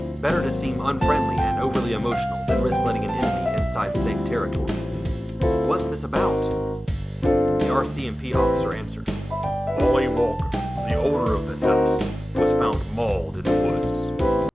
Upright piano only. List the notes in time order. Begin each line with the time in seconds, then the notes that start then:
0.28 F#3 A#3 C4
1.00 F3 A3 C4 A5
1.38 G5
2.11 F5
2.48 G3 B3 C4 E5
2.72 G5
3.09 A5
3.18 F5 G5
3.45 E5
3.82 D5
3.94 F3 G3 C4 E4
5.40 C4 E4 F4 A4
6.13 C4 D#4 F#4 A#4
7.22 C4 D4 F4 A4
8.32 C4 E4 G4 B4
9.30 E5 B5
9.43 D5 G5
9.67 B4 E5
9.78 D4 E4 G4 B4
10.17 A5
10.54 G5
10.77 D5 G5
10.91 A4 D5
11.13 E4 B4
11.62 C4 D#4 F#4 A#4
12.35 C4 D4 F4 A4
13.45 C4 D4 F4 A4
14.18 C4 E4 G4 B4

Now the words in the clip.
Better to seem unfriendly and overly emotional than risk letting an enemy inside safe territory. What's this about? The RCMP officer answered. Molly Walker, the owner of this house, was found mauled in the woods.